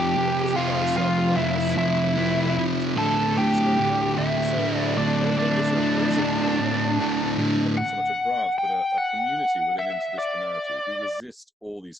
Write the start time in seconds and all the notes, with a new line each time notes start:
Already playing: F2 C3 F3 G4 G5
0.16 F2 C3 F3
0.55 F2 C3 F3 F4 F5
0.96 F2 C3 F3 F4 F5
1.36 F2 C3 F3 E4 E5
1.77 F2 C3 F3 E4 E5
2.17 F2 C3 F3
2.57 F2 C3 F3
2.96 D2 A2 D3 A4 A5
3.37 D2 A2 D3 G4 G5
3.77 D2 A2 D3
4.17 D2 A2 D3 E4 E5
4.57 D2 A2 D3
4.78 D5
4.98 D2 A2 D3 D4 D5
5.37 D2 A2 D3 D4 D5
5.77 D2 A2 D3
6.18 D2 A2 D3
6.59 D2 A2 D3
6.99 D2 A2 D3
7.38 D2 A2 D3
7.77 F#5
8.58 G5
8.98 F#5
9.79 E5
10.18 D5